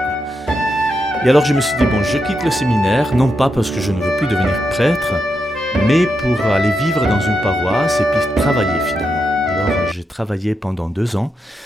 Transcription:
Already playing: viola da gamba D2, recorder F#5, shawm F#5
0.26 frame drum
0.47 viola da gamba D2, recorder A5, shawm A5, frame drum
0.71 recorder A5
0.90 shawm G5, recorder G5, frame drum
1.11 shawm F#5, recorder F#5, frame drum
1.21 shawm G5
1.25 shawm F#5, recorder F#5
1.55 shawm E5, recorder E5
1.78 shawm D5, recorder D5, frame drum
2.22 shawm F#5, recorder F#5, frame drum
2.39 shawm B5
2.44 shawm A5, frame drum
2.48 recorder A5
3.12 frame drum
3.56 frame drum
3.78 frame drum
4.00 recorder D5, shawm D5
4.22 shawm F#5, recorder F#5
4.43 recorder D5, shawm D5, frame drum
4.67 frame drum
4.89 frame drum
5.10 frame drum
5.32 frame drum
5.53 recorder C5, shawm C5
5.74 viola da gamba D2, recorder D5, shawm D5, frame drum
5.81 shawm C5
5.88 shawm D5, recorder D5
5.96 frame drum
6.18 recorder D5, frame drum
6.39 shawm E5, recorder E5, frame drum
6.85 recorder E5
7.05 shawm F#5, recorder F#5, frame drum
7.27 frame drum
7.50 frame drum
7.71 recorder D5, shawm D5, frame drum
8.14 recorder D5, shawm D5
8.37 recorder E5, shawm E5, frame drum
8.59 frame drum
8.68 recorder F#5
8.77 recorder E5, frame drum
8.86 recorder D5
8.96 recorder E5, shawm G5
9.01 recorder F#5, shawm F#5, frame drum
9.46 recorder E5, shawm E5
9.67 recorder D5, shawm D5, frame drum

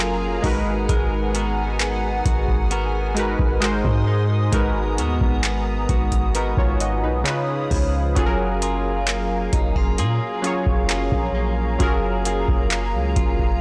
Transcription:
Already playing: 808-style bass F#1, synth keys F#3 C#4 F4 G#4 A4 A#4, clean electric guitar F#3 A#3, analog synth pad G#4 F5 G#5 A#5
0.00 clean electric guitar F4 G#4
0.42 808-style bass G#1, synth keys G#3 D#4 F#4 A#4, clean electric guitar G#3, analog synth pad F#5, kick, open hi-hat
0.47 synth keys B4
0.89 808-style bass G#1, clean electric guitar G#3 A#4, kick, closed hi-hat
1.34 clean electric guitar B3 F#4 A#4, closed hi-hat
1.80 clean electric guitar B3, clap, closed hi-hat
2.25 808-style bass G#1, clean electric guitar F#4, kick, closed hi-hat
2.48 kick
2.71 clean electric guitar B3 F#4 A#4, closed hi-hat
3.15 synth keys G#3 D#4 F#4 A#4, closed hi-hat
3.19 synth keys B4
3.39 808-style bass G#1, kick
3.60 synth keys G#3 D#4 F#4 A#4, clean electric guitar G#3, analog synth pad C6 D#6, clap, closed hi-hat
3.65 synth keys C5
3.85 808-style bass G#2, kick
4.07 clean electric guitar D#4
4.51 808-style bass G#1, synth keys G#2 G#3 D#4 F#4 A#4, clean electric guitar G#3 A#4, analog synth pad B3 A#5, kick, closed hi-hat
4.56 synth keys B4
4.98 808-style bass D#2, clean electric guitar B3 F#4 A#4, closed hi-hat
5.21 808-style bass G#1, kick
5.44 clean electric guitar B3, clap, closed hi-hat
5.89 808-style bass G#1, clean electric guitar F#4, kick, closed hi-hat
6.12 kick, closed hi-hat
6.35 clean electric guitar B3 F#4 A#4, synth keys D#4 B4, closed hi-hat
6.57 808-style bass G#1, synth keys F4 C#5, kick
6.80 synth keys F#4 D#5, closed hi-hat
7.03 808-style bass B1, synth keys D#4 B4
7.24 synth keys C#3 C#4 D#4 F4, clean electric guitar C#3, analog synth pad C#5 F5 B5 D#6, clap, closed hi-hat
7.29 synth keys B4
7.71 808-style bass C#2, clean electric guitar F3, kick, open hi-hat
8.15 808-style bass F#1, synth keys F#3 C#4 F4 G#4, clean electric guitar F#3 G#4, analog synth pad G#4 G#5 A#5, kick, closed hi-hat
8.20 synth keys A4
8.26 synth keys A#4
8.62 clean electric guitar A#3 F4 G#4, closed hi-hat
9.08 clean electric guitar A#3, clap, closed hi-hat
9.53 808-style bass F#1, clean electric guitar D#4, kick, closed hi-hat
9.76 clean electric guitar F4, kick
9.98 808-style bass A#2, clean electric guitar A#3 F4 G#4, closed hi-hat
10.42 synth keys F#3 C#4 F4 G#4, closed hi-hat
10.47 synth keys C#5
10.66 808-style bass F#1, kick
10.89 clean electric guitar A#3 F4 G#4, clap, closed hi-hat
11.12 808-style bass A#1, kick
11.35 clean electric guitar A#3
11.78 808-style bass F#1, synth keys F#3 C#4 F4 G#4, clean electric guitar F#3 G#4, kick, closed hi-hat
11.83 synth keys A#4
12.25 clean electric guitar A#3 F4 G#4, closed hi-hat
12.48 808-style bass F#1, kick
12.71 clean electric guitar A#3, clap, closed hi-hat
12.94 808-style bass C#2
13.16 808-style bass F#1, clean electric guitar F4, kick, closed hi-hat
13.39 kick

